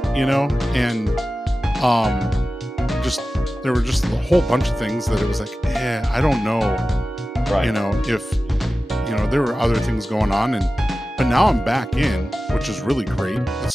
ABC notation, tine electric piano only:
X:1
M:4/4
L:1/8
Q:"Swing 16ths" 1/4=105
K:Cblyd
V:1 name="Tine electric piano"
[B,=DFA]3 z4 [^C^D^F^A]- | [^C^D^F^A]2 z4 z [CDFA] | [=DFAB]3 z4 [^C^D^F^A]- | [^C^D^F^A]2 z4 z [CDFA] |
[=DFAB]3 z4 [^C^D^F^A]- | [^C^D^F^A]2 z4 z [CDF=B] |]